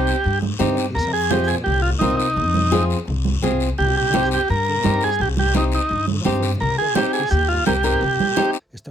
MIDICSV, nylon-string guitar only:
0, 0, Header, 1, 2, 480
1, 0, Start_track
1, 0, Key_signature, -3, "minor"
1, 0, Tempo, 352734
1, 1301, Time_signature, 4, 2, 24, 8
1, 11707, End_track
2, 0, Start_track
2, 0, Title_t, "Nylon-string guitar"
2, 0, Program_c, 0, 24
2, 0, Note_on_c, 0, 60, 64
2, 0, Note_on_c, 0, 63, 59
2, 0, Note_on_c, 0, 67, 72
2, 191, Note_off_c, 0, 60, 0
2, 194, Note_off_c, 0, 63, 0
2, 197, Note_off_c, 0, 67, 0
2, 801, Note_on_c, 0, 60, 73
2, 808, Note_on_c, 0, 63, 69
2, 811, Note_on_c, 0, 67, 84
2, 1147, Note_off_c, 0, 60, 0
2, 1150, Note_off_c, 0, 63, 0
2, 1152, Note_off_c, 0, 67, 0
2, 1774, Note_on_c, 0, 60, 66
2, 1780, Note_on_c, 0, 65, 59
2, 1788, Note_on_c, 0, 68, 69
2, 2114, Note_off_c, 0, 60, 0
2, 2118, Note_off_c, 0, 65, 0
2, 2120, Note_off_c, 0, 68, 0
2, 2734, Note_on_c, 0, 60, 66
2, 2740, Note_on_c, 0, 65, 58
2, 2742, Note_on_c, 0, 70, 70
2, 3075, Note_off_c, 0, 60, 0
2, 3076, Note_off_c, 0, 65, 0
2, 3079, Note_off_c, 0, 70, 0
2, 3692, Note_on_c, 0, 60, 73
2, 3702, Note_on_c, 0, 65, 69
2, 3703, Note_on_c, 0, 68, 89
2, 4034, Note_off_c, 0, 60, 0
2, 4036, Note_off_c, 0, 65, 0
2, 4039, Note_off_c, 0, 68, 0
2, 4660, Note_on_c, 0, 60, 75
2, 4669, Note_on_c, 0, 65, 63
2, 4675, Note_on_c, 0, 68, 87
2, 4998, Note_off_c, 0, 60, 0
2, 5002, Note_off_c, 0, 65, 0
2, 5005, Note_off_c, 0, 68, 0
2, 5623, Note_on_c, 0, 60, 69
2, 5629, Note_on_c, 0, 63, 63
2, 5637, Note_on_c, 0, 67, 72
2, 5959, Note_off_c, 0, 60, 0
2, 5963, Note_off_c, 0, 63, 0
2, 5965, Note_off_c, 0, 67, 0
2, 6576, Note_on_c, 0, 60, 62
2, 6590, Note_on_c, 0, 63, 58
2, 6594, Note_on_c, 0, 67, 67
2, 6916, Note_off_c, 0, 60, 0
2, 6923, Note_off_c, 0, 63, 0
2, 6923, Note_off_c, 0, 67, 0
2, 7545, Note_on_c, 0, 60, 64
2, 7553, Note_on_c, 0, 63, 57
2, 7558, Note_on_c, 0, 67, 71
2, 7881, Note_off_c, 0, 60, 0
2, 7882, Note_off_c, 0, 63, 0
2, 7883, Note_off_c, 0, 67, 0
2, 8505, Note_on_c, 0, 60, 76
2, 8510, Note_on_c, 0, 63, 69
2, 8516, Note_on_c, 0, 67, 82
2, 8839, Note_off_c, 0, 60, 0
2, 8840, Note_off_c, 0, 63, 0
2, 8844, Note_off_c, 0, 67, 0
2, 9467, Note_on_c, 0, 60, 72
2, 9479, Note_on_c, 0, 63, 65
2, 9487, Note_on_c, 0, 67, 72
2, 9799, Note_off_c, 0, 60, 0
2, 9805, Note_off_c, 0, 63, 0
2, 9809, Note_off_c, 0, 67, 0
2, 10426, Note_on_c, 0, 60, 62
2, 10433, Note_on_c, 0, 63, 57
2, 10437, Note_on_c, 0, 70, 69
2, 10506, Note_off_c, 0, 60, 0
2, 10510, Note_off_c, 0, 63, 0
2, 10511, Note_off_c, 0, 70, 0
2, 10654, Note_on_c, 0, 60, 63
2, 10662, Note_on_c, 0, 63, 56
2, 10668, Note_on_c, 0, 70, 71
2, 10908, Note_off_c, 0, 60, 0
2, 10910, Note_off_c, 0, 63, 0
2, 10914, Note_off_c, 0, 70, 0
2, 11380, Note_on_c, 0, 60, 79
2, 11385, Note_on_c, 0, 63, 72
2, 11389, Note_on_c, 0, 67, 88
2, 11707, Note_off_c, 0, 60, 0
2, 11707, Note_off_c, 0, 63, 0
2, 11707, Note_off_c, 0, 67, 0
2, 11707, End_track
0, 0, End_of_file